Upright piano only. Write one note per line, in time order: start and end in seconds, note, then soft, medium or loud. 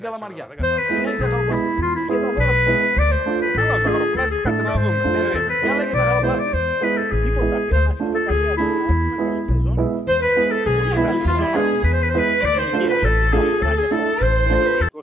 0.89 1.04 G#3 medium
0.89 1.05 B3 medium
0.89 1.05 E4 medium
1.48 1.63 G#3 medium
1.48 1.64 B3 soft
1.48 1.64 E4 medium
2.08 2.23 G#3 medium
2.08 2.23 B3 medium
2.08 2.24 E4 medium
2.66 2.82 G#3 medium
2.66 2.82 B3 medium
2.66 2.82 E4 medium
3.26 3.41 A3 medium
3.26 3.41 D4 medium
3.26 3.41 F4 medium
3.85 4.00 A3 medium
3.85 4.00 D4 medium
3.85 4.00 F4 medium
4.45 4.60 A3 medium
4.45 4.60 D4 soft
4.45 4.60 E4 medium
5.04 5.19 A3 medium
5.04 5.19 D4 soft
5.04 5.20 F4 medium
5.62 5.78 G#3 medium
5.62 5.78 B3 soft
5.62 5.78 E4 medium
6.22 6.37 G#3 medium
6.22 6.37 B3 soft
6.22 6.38 E4 medium
6.81 6.96 G#3 medium
6.81 6.96 B3 medium
6.81 6.97 E4 medium
7.40 7.55 G#3 medium
7.40 7.56 B3 medium
7.40 7.56 E4 medium
8.00 8.15 A3 medium
8.00 8.15 D4 medium
8.00 8.15 F4 medium
8.59 8.74 A3 medium
8.59 8.74 D4 medium
8.59 8.75 G#4 medium
9.18 9.33 G#3 medium
9.18 9.33 B3 medium
9.18 9.34 E4 medium
9.77 9.92 G#3 medium
9.77 9.92 B3 medium
9.77 9.93 E4 medium
10.36 10.51 G#3 medium
10.36 10.51 B3 medium
10.36 10.52 E4 medium
10.96 11.11 G#3 medium
10.96 11.11 B3 medium
10.96 11.11 E4 medium
11.54 11.69 G#3 medium
11.54 11.69 B3 medium
11.54 11.70 D4 medium
12.14 12.29 G#3 medium
12.14 12.29 B3 medium
12.14 12.29 E4 medium
12.73 12.88 A3 medium
12.73 12.88 D4 medium
12.73 12.88 F4 medium
13.33 13.47 A3 medium
13.33 13.47 D4 medium
13.33 13.47 F4 medium
13.91 14.06 A3 medium
13.91 14.06 D4 medium
13.91 14.06 E4 medium
14.50 14.65 A3 medium
14.50 14.65 D4 medium
14.50 14.65 F4 medium